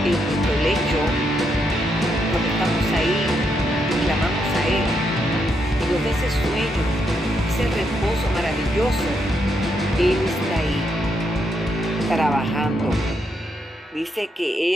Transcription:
Already playing: G1 G2 D3 G3 B3 D4
0.12 G1 G2 D3 G3 B3 D4, snare, crash
0.29 G1 G2 D3 G3 B3 D4, snare
0.43 D2 D3 F#3 A3 D4 F#4, kick, crash
0.75 D2 D3 F#3 A3 D4 F#4, snare, crash
0.91 D2 D3 F#3 A3 D4 F#4, kick
1.07 B2 D3 F#3 A3 D4 F#4, kick, crash
1.23 D2
1.38 D2 D3 F#3 A3 D4 F#4, snare, crash
1.54 G#1 D3 F#3 A3 D4 F#4, kick
1.70 A1 A2 E3 A3 C#4 E4, kick, crash
1.87 A1
2.02 A1 A2 E3 A3 C#4 E4, snare, crash
2.18 A2 E3 A3 C#4 E4, kick
2.33 A1 A2 E3 A3 C#4 E4, kick, crash
2.50 A1
2.65 A1 A2 E3 A3 C#4 E4, snare, crash
2.81 A1 A2 E3 A3 C#4 E4, kick
2.96 D2 D3 F#3 A3 D4, kick, crash
3.28 D2 D3 F#3 A3 D4, snare, crash
3.43 D2 D3 F#3 A3 D4, kick
3.59 B2 D3 F#3 A3 D4, kick, crash
3.75 D2
3.90 A1 D3 F#3 A3 D4, snare, crash
4.06 G1 G2 D3 G3 B3 D4, kick
4.22 G1 G2 D3 G3 B3 D4, kick, crash
4.40 G1
4.54 G1 G2 D3 G3 B3 D4, snare, crash
4.70 G2 D3 G3 B3 D4, kick
4.85 A1 A2 E3 A3 C#4 E4, kick, snare
5.03 A1
5.17 A1 A2 E3 A3 C#4 E4, mid tom
5.32 A1 A2 E3 A3 C#4 E4, floor tom
5.48 D2 D3 A3 D4 F#4, kick, open hi-hat
5.64 open hi-hat
5.72 kick
5.80 D2 D3 A3 D4 F#4, snare, open hi-hat
5.96 D2 D3 A3 D4 F#4, open hi-hat
6.12 D2 D3 A3 D4 F#4, kick, open hi-hat
6.28 open hi-hat
6.36 kick
6.43 D2 D3 A3 D4 F#4, snare, open hi-hat
6.59 D2 D3 A3 D4 F#4, open hi-hat
6.74 A1 A2 E3 A3 C#4 E4, kick, open hi-hat
6.91 A1, open hi-hat
6.99 kick
7.07 A1 A2 E3 A3 C#4 E4, snare, open hi-hat
7.23 A1 A2 E3 A3 C#4 E4, open hi-hat
7.39 A1 A2 E3 A3 C#4 E4, kick, open hi-hat
7.55 A1, open hi-hat
7.63 kick
7.71 C#2 A2 E3 A3 C#4 E4, snare, open hi-hat
7.87 A2 E3 A3 C#4 E4, open hi-hat
8.03 D2 D3 F#3 A3 D4, kick, open hi-hat
8.19 open hi-hat
8.26 kick
8.34 D2 D3 F#3 A3 D4, snare, open hi-hat
8.50 D2 D3 F#3 A3 D4, open hi-hat
8.65 D2 D3 F#3 A3 D4, kick, open hi-hat
8.82 open hi-hat
8.90 kick
8.98 D2 D3 F#3 A3 D4, snare, open hi-hat
9.14 G1 G2 D3 G3 B3 D4, open hi-hat
9.30 G1 G2 D3 G3 B3 D4, kick, snare
9.46 G1, snare
9.61 G1 G2 D3 G3 B3 D4, snare
9.78 G1 G2 D3 G3 B3 D4, snare
9.93 G1 G2 D3 G3 B3 D4, kick, snare
10.10 G1, snare
10.25 G2 D3 G3 B3 D4, snare
10.41 G2 D3 G3 B3 D4, snare
10.56 A1 A2 E3 A3 C#4 E4, kick, crash
10.72 kick, crash
10.88 crash
11.04 kick, crash
11.20 crash
11.35 kick, crash
11.51 crash
11.66 kick, crash
11.83 crash
12.00 snare
12.15 high tom
12.32 high tom
12.47 mid tom
12.64 mid tom
12.79 floor tom
12.92 A1 A2 E3 A3 C#4 E4, kick, snare, crash

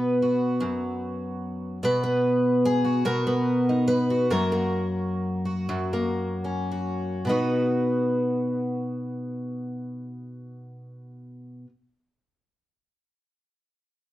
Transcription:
Already playing: B2 B3 B4
0.22 F#4
0.60 F#2
1.83 B2 B4
2.03 B3
2.65 G#4
2.85 F#4
3.05 B2 A#4
3.27 B3
3.69 D#4
3.88 B4
4.10 F#4
4.30 F#2 A#3 F#4 A#4
4.52 A#3
5.45 F#4
5.69 F#2
5.93 A#3
6.44 C#4
6.72 F#4
7.25 B2 B3
7.29 D#4 F#4 B4

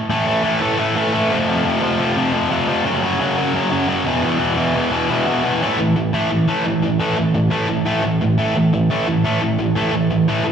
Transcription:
0.10 A2 E3 A3
0.27 A2 E3 A3
0.43 A2 E3 A3
0.61 A2 E3 A3
0.78 A2 E3 A3
0.96 A2 E3 A3
1.13 A2 E3 A3
1.30 F2 C3 F3
1.48 F2 C3 F3
1.65 F2 C3 F3
1.82 F2 C3 F3
1.99 F2 C3 F3
2.17 F2 C3 F3
2.34 F2 C3 F3
2.50 F2 C3 F3
2.68 F2 C3 F3
2.85 F#2 C#3 F#3
3.03 F#2 C#3 F#3
3.20 F#2 C#3 F#3
3.37 F#2 C#3 F#3
3.54 F#2 C#3 F#3
3.71 F#2 C#3 F#3
3.88 F#2 C#3 F#3
4.06 E2 B2 E3
4.23 E2 B2 E3
4.39 E2 B2 E3
4.57 E2 B2 E3
4.75 E2 B2 E3
4.91 E2 B2 E3
5.09 E2 B2 E3
5.26 E2 B2 E3
5.43 E2 B2 E3
5.61 A2 E3 A3
5.78 A2 E3
5.96 A2 E3
6.13 A2 E3 A3
6.31 A2 E3
6.48 A2 E3 A3
6.65 A2 E3
6.82 A2 E3
6.99 A2 E3 A3
7.17 A2 E3
7.34 A2 E3
7.50 A2 E3 A3
7.68 A2 E3
7.86 A2 E3 A3
8.03 A2 E3
8.21 A2 E3
8.38 A2 E3 A3
8.55 A2 E3
8.73 A2 E3
8.90 A2 E3 A3
9.07 A2 E3
9.25 A2 E3 A3
9.41 A2 E3
9.59 A2 E3
9.76 A2 E3 A3
9.92 A2 E3
10.11 A2 E3
10.28 A2 E3 A3
10.45 A2 E3

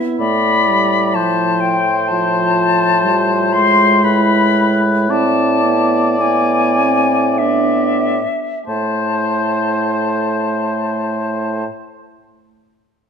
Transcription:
Already playing: B3 E4
0.18 A2 A3 D5 B5
0.69 G3
1.14 F3 C5 A5
1.60 G5
2.08 F3 F4 A5
3.04 G3 F4
3.53 G#3 C6
4.04 A2 E4 B4 B5
5.09 C4 E4 D5 A5
5.63 B3
6.20 B3 E4 G#5
6.78 C4
7.38 B3 D4 D5 E5
8.66 A2 A3 E4 C5 A5

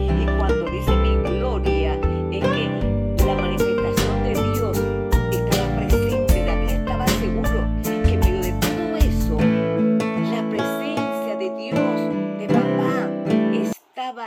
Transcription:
Already playing: C2 G4
0.08 C3 E3 G3 D4 G4
0.28 D5
0.47 G3 D4 G4 A#4
0.67 C2 C5
0.87 C2 C3 E3 G3 D4 G4 A4
1.25 C2 G3 D4 G4 D5
1.64 E3 G3 D4 G4
2.03 E2 A4
2.41 C3 E3 G3 D4 G4 D5
2.79 G1 G3 A#3 D4 G4
3.18 G2 D3 G3 A#3 D4 G4 C5, kick, shaker
3.39 D5
3.57 G3 A#3 D4 G4 A#4, shaker
3.78 G1 C5
3.96 G1 G2 D3 G3 A#3 D4 G4, snare, shaker
4.34 G1 G3 A#3 D4 G4 A4 D5, shaker
4.54 shaker
4.73 G3 A#3 D4 G4 A#4, shaker
5.12 A#1 A#4, kick, shaker
5.33 shaker
5.50 G2 D3 G3 A#3 D4 G4 D5, snare, shaker
5.89 G1 G3 A#3 D4 G4 A#4, kick, shaker
6.09 C5, shaker
6.28 F1 F3 A3 D4 A4 D5, kick, shaker
6.48 D5
6.68 A3 D4 A4, shaker
6.87 F1 C5
7.05 F1 F3 A3 D4 A4, snare, shaker
7.44 A1 A3 D4 A4 D5, shaker
7.84 F3 A3 D4 A4, shaker
8.04 F2, snare
8.22 F1 A4, kick, shaker
8.43 G1, shaker
8.62 A1 F3 A3 D4 A4, snare, shaker
9.00 F1 A3 D4 A4, kick, shaker
9.20 A1, shaker
9.38 A2 E3 A3 C#4 E4
9.77 A3 C#4 E4
10.00 A3
10.16 E3 A3 C#4 E4
10.54 A3 C#4 E4
10.59 C#4
10.97 C#4
11.71 E3 A3 E4
11.76 D4
12.10 G3 D4 E4
12.48 C3 E3 G3 D4 E4
12.54 C4
12.87 G3 D4 E4
13.25 E3 G3 D4 E4
13.30 A3
13.65 G3 D4 E4

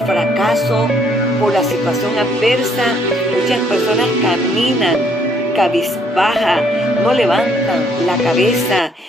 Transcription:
Already playing: B2 B3 D4
0.08 F#4 G4 D5
0.48 D5
0.90 C#5
1.70 B3 C#4 E4 B4
3.11 C#5
3.33 B4
3.73 A4
4.94 B3 D4 D5
6.36 E5
6.56 B2 F#4 G4 D5
6.97 D5
7.38 C#5
8.20 B4

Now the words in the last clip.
fracaso, por la situación adversa, muchas personas caminan cabizbaja, no levantan la cabeza